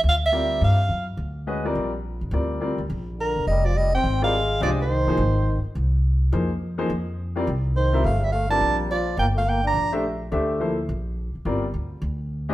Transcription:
X:1
M:4/4
L:1/8
Q:"Swing" 1/4=210
K:Gphr
V:1 name="Soprano saxophone"
f =e3 f3 z | z8 | z6 B2 | e d e g2 f3 |
d c6 z | z8 | z6 c2 | f =e f =a2 z d2 |
g f g b2 z3 | z8 | z8 |]
V:2 name="Grand piano"
z2 [G,CFBd]3 z3 | z2 [A,_D_G=Be] [=G,CF_B=d]2 z3 | [G,CFBd]2 [G,CFBd] z4 z | z4 z [G,CFBd] z2 |
[A,DGce] z2 [F,B,EAc] z4 | z4 [F,B,EAc] z2 [F,B,EAc] | z3 [G,CFBd] z3 [G,CFB=e] | z3 [G,CFBd]3 z2 |
z4 z [=A,DGc=e] z2 | [=A,DGc=e]2 [F,B,=E=Ac] z4 z | [G,CFBd] z6 [A,DGce] |]
V:3 name="Trombone" clef=bass
z8 | z8 | z6 D,2 | G, F, G, C2 A,3 |
F, E,6 z | z8 | z6 E,2 | =A, G, A, D2 z F,2 |
B, =A, B, D2 z3 | z8 | z8 |]
V:4 name="Upright bass" clef=bass
D,,4 G,,2 _G,,2 | D,,4 B,,,3 A,,, | D,,3 D,, B,,,3 =E,,, | F,,,4 A,,,4 |
C,,3 C, A,,,3 z | C,,4 F,,4 | F,,4 C,,4 | G,,,4 B,,,4 |
G,,,4 B,,,4 | D,,4 B,,,3 z | G,,,2 D,,2 D,,4 |]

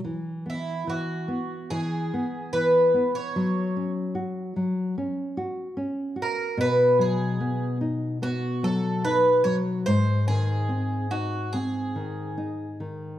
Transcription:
X:1
M:4/4
L:1/16
Q:1/4=73
K:E
V:1 name="Twelve-string acoustic guitar"
z2 E2 F4 G4 B3 c- | c3 z8 z3 ^A2 | B2 G4 z2 F2 A2 B2 c2 | ^B2 G4 F2 G6 z2 |]
V:2 name="Nylon-string guitar"
E,2 B,2 E,2 B,2 E,2 B,2 E,2 B,2 | F,2 C2 F2 F,2 C2 F2 C2 F2 | B,,2 F,2 B,2 D2 B,2 F,2 D2 F,2 | G,,2 D,2 ^B,2 D2 B,2 D,2 D2 D,2 |]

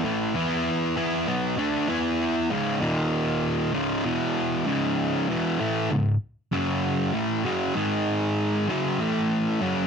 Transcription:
X:1
M:4/4
L:1/8
Q:1/4=97
K:C#m
V:1 name="Distorted electric guitar" clef=bass
[A,,E,A,] [E,B,E]2 [E,B,E] [B,,F,B,] [=D,A,=D] [E,B,E]2 | [C,,G,,C,] [D,,^A,,D,]3 [C,,G,,C,] [E,,B,,E,]2 [C,,G,,C,]- | [C,,G,,C,] [E,,B,,E,] [A,,E,A,] [C,,G,,] z [F,,C,F,]2 [A,,E,A,] | [F,,C,F,] [G,,D,G,]3 [F,,C,F,] [A,,E,A,]2 [F,,C,F,] |]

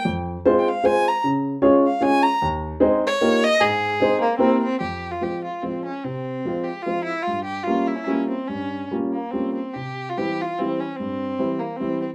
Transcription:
X:1
M:3/4
L:1/16
Q:"Swing" 1/4=148
K:Ab
V:1 name="Violin"
z4 z3/2 g/2 f2 a2 b2 | z6 f2 a2 b2 | z6 d4 e2 | A6 B,2 C2 C2 |
[K:Fm] G3 F G2 F2 C2 D2 | C6 G2 F2 =E2 | F2 G2 F2 =E/2 D/2 E D2 C2 | D4 z2 B,2 C2 C2 |
G3 F G2 F2 C2 D2 | C6 B,2 C2 C2 |]
V:2 name="Upright piano"
F,,4 [A,CFAc]2 z2 [A,CFAc]2 z2 | D,4 [A,DFAd]2 z2 [A,DFAd]2 z2 | E,,4 [A,CEAc]2 z2 [B,EFGB]2 z2 | A,,4 [A,CEAc]2 z2 [B,C=EGB]2 z2 |
[K:Fm] F,,4 [F,A,CF]2 z2 [F,A,CF]2 z2 | C,4 [F,A,CF]2 z2 [F,A,CF]2 z2 | G,,4 [G,B,DF]2 z2 [G,B,DF]2 z2 | G,,4 [G,B,DF]2 z2 [G,B,DF]2 z2 |
C,4 [=E,G,C=E]2 z2 [E,G,CE]2 z2 | G,,4 [=E,G,C=E]2 z2 [E,G,CE]2 z2 |]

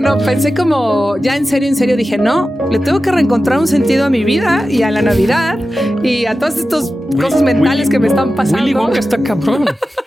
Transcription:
X:1
M:3/4
L:1/8
Q:1/4=75
K:F#
V:1 name="Felt piano"
d2 c3 d | c3 A G2 | A2 c2 z2 | d2 c2 B2 |]
V:2 name="Felt piano" clef=bass
(3G,, C D (3C C, C (3G, C C, | (3F,, C, G, (3F, G, A, (3G, C, C | (3A,, E, A, (3G, A, B, (3A, E, C | (3F,, C, G, (3F, G, A, (3G, C, C |]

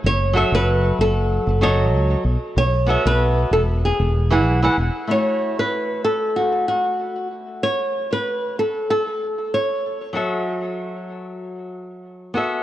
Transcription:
X:1
M:4/4
L:1/16
Q:"Swing 16ths" 1/4=95
K:A
V:1 name="Nylon-string guitar"
c3 B3 A4 c4 z2 | c3 B3 A2 G6 z2 | c3 B3 A2 F2 F4 z2 | c3 B3 A2 A4 c3 z |
z16 |]
V:2 name="Nylon-string guitar"
z2 [F,FAe]8 [F,FA^d]4 z2 | z2 [B,FAe]6 z3 [E,EGf]2 [E,EGf] z2 | [A,EFc]16- | [A,EFc]16 |
[F,FAe]12- [F,FAe]2 [B,FAe]2 |]
V:3 name="Fretless electric bass" clef=bass
F,,,2 z F,,,2 z F,,,2 z F,,,3 C,, z B,,, z | B,,,2 z B,,,2 z E,,,2 z E,,,3 B,,, z E,,, z | z16 | z16 |
z16 |]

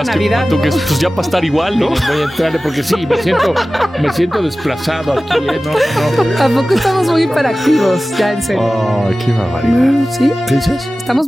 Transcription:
X:1
M:6/8
L:1/16
Q:3/8=44
K:Fphr
V:1 name="Violin"
c'4 b2 a4 g2 | f6 a4 c'2 | b4 a2 =a4 f2 | f2 g2 f2 f4 g2 |]
V:2 name="Violin"
c4 B2 A4 G2 | F6 A4 c2 | B4 A2 =A4 F2 | F2 G2 F2 F4 G2 |]
V:3 name="Viola"
D B, D B, D B, C B, C B, C B, | C =A, C A, C A, _A4 c2 | B4 A2 =A4 F2 | F2 G2 F2 F4 G2 |]
V:4 name="Cello" clef=bass
G,,6 E,,6 | F,,6 F,,6 | B,,6 C,6 | B,,6 B,,6 |]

